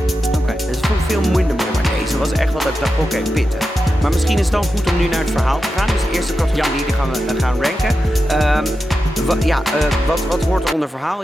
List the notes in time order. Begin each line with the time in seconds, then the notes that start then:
Already playing: C#4 F#4 A4
0.09 A1, open hi-hat, cabasa
0.23 C#4 F#4 A4 F#5, closed hi-hat, muted conga, cabasa
0.34 kick, closed hi-hat, cabasa
0.48 C#5, muted conga, high conga, cabasa
0.59 C#4 F#4 A4, open hi-hat, cabasa
0.74 F#4, closed hi-hat, cabasa
0.84 D2 F#4, kick, clap, closed hi-hat, muted conga, cabasa
0.99 low conga, cabasa
1.09 C#4 D4 E4 A4, open hi-hat, muted conga, high conga, cabasa
1.24 closed hi-hat, high conga, cabasa
1.35 E5, kick, closed hi-hat, muted conga, cabasa
1.49 D4 E4 A4, cabasa
1.60 F#4, clap, open hi-hat, muted conga, high conga, cabasa
1.74 A1, closed hi-hat, cabasa
1.85 A1 D4 E4 A4 C#5, kick, clap, closed hi-hat, cabasa
2.00 muted conga, cabasa
2.10 C#4, open hi-hat, high conga, cabasa
2.25 D4 E4 A4, closed hi-hat, cabasa
2.35 E5, kick, closed hi-hat, cabasa
2.50 muted conga, cabasa
2.61 D4 E4 F#4 A4, clap, open hi-hat, cabasa
2.75 A4, closed hi-hat, cabasa
2.86 C#5, kick, clap, closed hi-hat, muted conga, cabasa
3.01 F#4, low conga, cabasa
3.11 D4 E4 A4, open hi-hat, muted conga, high conga, cabasa
3.26 F#4, closed hi-hat, high conga, cabasa
3.36 kick, closed hi-hat, cabasa
3.51 D4 E4 A4 C#5, cabasa
3.61 clap, open hi-hat, muted conga, high conga, cabasa
3.76 A1 F#5, closed hi-hat, cabasa
3.87 E2 D4 E4 A4, kick, closed hi-hat, cabasa
4.01 A4, kick, open hi-hat, muted conga, cabasa
4.12 D2 D4 E4 B4, open hi-hat, cabasa
4.27 F#5, closed hi-hat, muted conga, cabasa
4.37 kick, closed hi-hat, cabasa
4.51 D4 E4 A4 C#5, closed hi-hat, muted conga, high conga, cabasa
4.62 A1, open hi-hat, low conga, cabasa
4.77 F#4, closed hi-hat, cabasa
4.88 F#1 F#4, kick, clap, closed hi-hat, muted conga, cabasa
5.02 low conga, cabasa
5.13 C#4 E4 F#4 A4, open hi-hat, muted conga, high conga, cabasa
5.27 closed hi-hat, high conga, cabasa
5.38 E5, kick, closed hi-hat, muted conga, cabasa
5.53 E4 F#4 A4, cabasa
5.63 F#4, clap, open hi-hat, muted conga, high conga, cabasa
5.78 E1, closed hi-hat, cabasa
5.88 E1 E4 F#4 A4 C#5, kick, clap, closed hi-hat, cabasa
6.03 muted conga, cabasa
6.14 C#4, open hi-hat, high conga, cabasa
6.28 E4 F#4 A4, closed hi-hat, muted conga, cabasa
6.39 E5, kick, closed hi-hat, cabasa
6.54 muted conga, cabasa
6.64 E4 F#4 A4, clap, open hi-hat, cabasa
6.79 A4, closed hi-hat, cabasa
6.89 C#5, kick, closed hi-hat, muted conga, cabasa
7.04 F#4, low conga, cabasa
7.15 E4 F#4 A4, open hi-hat, muted conga, high conga, cabasa
7.29 F#4, closed hi-hat, high conga, cabasa
7.40 kick, closed hi-hat, muted conga, cabasa
7.54 E4 F#4 A4 C#5, cabasa
7.65 clap, open hi-hat, muted conga, high conga, cabasa
7.79 E1 F#5, closed hi-hat, cabasa
7.90 A1 E4 F#4 A4, kick, closed hi-hat, cabasa
8.05 A4, kick, muted conga, cabasa
8.15 F#1, open hi-hat, cabasa
8.29 E4 F#4 A4 F#5, closed hi-hat, muted conga, cabasa
8.41 kick, closed hi-hat, cabasa
8.55 C#5, muted conga, high conga, cabasa
8.66 E4 F#4 A4, open hi-hat, cabasa
8.80 F#4, closed hi-hat, cabasa
8.91 F#1 F#4, kick, clap, closed hi-hat, muted conga, cabasa
9.05 low conga, cabasa
9.16 C#4 E4 F#4 A4, open hi-hat, muted conga, high conga, cabasa
9.31 closed hi-hat, high conga, cabasa
9.41 E5, kick, closed hi-hat, cabasa
9.56 E4 F#4 A4, cabasa
9.67 F#4, clap, open hi-hat, muted conga, high conga, cabasa
9.81 E1, closed hi-hat, cabasa
9.92 E1 E4 F#4 A4 C#5, kick, clap, closed hi-hat, cabasa
10.07 muted conga, cabasa
10.17 C#4, open hi-hat, high conga, cabasa
10.31 E4 F#4 A4, closed hi-hat, muted conga, cabasa
10.42 E5, kick, closed hi-hat, cabasa
10.56 muted conga, cabasa
10.67 E4 F#4 A4, clap, open hi-hat, cabasa